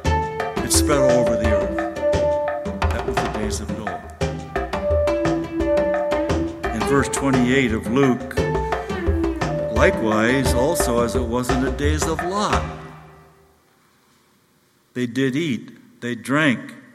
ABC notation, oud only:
X:1
M:12/8
L:1/8
Q:3/8=115
K:Dmix
V:1 name="Oud"
A2 G E2 D3 E3 D | D6 z6 | G2 E D2 E2 E D D2 E- | E z G A3 G4- G z |
A2 G E2 D3 E3 D | D6 z6 | G z8 z3 |]